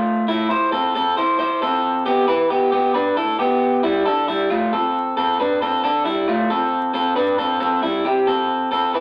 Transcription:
clean electric guitar
Already playing: A3 F4
0.28 A3 E4
0.50 E4 C5
0.72 C4 A4
0.95 C4 A4
1.17 E4 C5
1.39 E4 C5
1.62 C4 A4
2.06 B3 G4
2.28 E4 B4
2.50 B3 G4
2.72 B3 G4
2.94 D4 B4
3.17 E4 A4
3.39 B3 G4
3.83 G3 E4
4.06 D4 A4
4.28 G3 E4
4.50 A3 F4
4.73 C4 A4
5.17 C4 A4
5.40 D4 B4
5.62 C4 A4
5.84 D4 A4
6.05 G3 E4
6.28 A3 F4
6.50 C4 A4
6.94 C4 A4
7.16 D4 B4
7.38 C4 A4
7.60 C4 A4
7.83 G3 E4
8.05 C4 G4
8.27 C4 A4
8.71 C4 A4
8.94 E4 B4

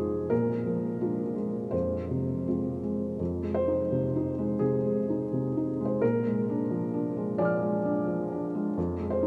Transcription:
felt piano
Already playing: F2 C3 G#3 D#4 F4 G#4
0.30 A#2 A#4
0.66 F3
1.01 G#3 D4 F4
1.35 G#3
1.71 F2 C5
2.10 C3
2.47 G#3 C4 F4
2.83 G#3
3.19 F2
3.43 G#3
3.54 C5
3.68 D#4
3.92 C3
4.16 D#4
4.38 G#3
4.59 C3 G#4
4.86 G#3
5.10 D#4
5.33 C3
5.57 D#4
5.81 G#3
5.85 C5
6.01 A#2 A#4
6.27 G#3
6.50 D4
6.71 F3
6.94 D4
7.17 G#3
7.38 F3 D5 G#5 D6
7.45 F6
7.62 G#3
7.86 D4
8.07 F3
8.32 D4
8.55 G#3
8.77 F2
9.00 G#3
9.10 C5
9.23 D#4

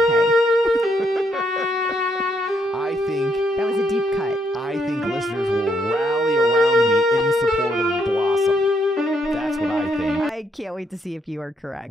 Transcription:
viola
Already playing: A#4
0.83 G4
1.35 F#4
2.47 G4
4.73 D4
5.02 F4
5.35 G4
5.67 A4
5.93 A#4
7.47 A4
7.71 F4
7.98 G4
8.97 D4
9.06 D#4
9.13 D4
9.24 D#4
9.32 D4
9.40 D#4
9.48 D4
9.58 D#4
9.64 D4
9.70 D#4
9.77 D4
9.85 D#4
9.93 D4
10.01 D#4
10.08 D4
10.14 D#4
10.23 D4

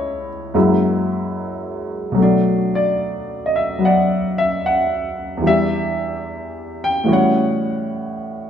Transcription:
grand piano
Already playing: C#2 C#3 G3 B3 E4 B4 C#5 D#5
0.54 F#2 F#3 G#3 A#3 E4
2.12 B2 F#3
2.18 A3
2.22 D4
2.75 D5
3.46 D#5
3.56 E5
3.79 F#3 B3
3.85 D5 F#5
4.38 E5
4.66 F#5
5.37 E2 E3
5.42 G3 D4 G4
5.47 E5
6.84 G5
7.04 A2 E3 G3 B3 C#4
7.08 F#4 C#5
7.13 F#5

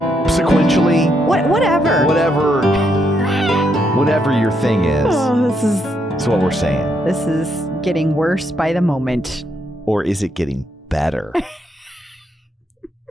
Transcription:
steel-string acoustic guitar
Already playing: E3 C4 E4
0.25 E3
0.48 D2 D3 F#3 B3 D4
0.77 D3
1.33 D3
1.55 D2
1.85 D3 A4
2.09 F#4
2.40 D3
2.62 G2 G4
2.94 D3
3.19 B3
3.49 D3 B4
3.74 A2 A4
4.07 A3
4.33 C#4
4.65 A3
5.49 A3
5.84 C#4
6.11 D2
6.20 D3
6.30 F#3
6.40 A3
6.51 D5

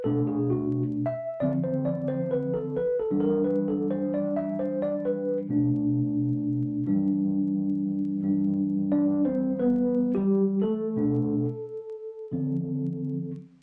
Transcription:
tine electric piano
0.04 B2 A3 D4 A4
0.27 G#4
0.50 F#4
1.06 E5
1.40 D3 F3 C4 D5
1.64 C5
1.85 D5
2.08 C5
2.31 B4
2.54 A4
2.76 B4
2.99 A4
3.11 E3 G3 D4
3.20 A#4
3.44 B4
3.68 A4
3.91 C5
4.14 D5
4.36 E5
4.59 C5
4.82 D5
5.05 B4
5.49 B2 A3 D4
6.86 E3 G3 D4
8.22 E3 G3 D4
8.92 D4 D5
9.25 C4 C5
9.59 B3 B4
10.15 G3 G4
10.62 A3 A4
10.96 B2 A3 D4
12.31 D3 F3 C4

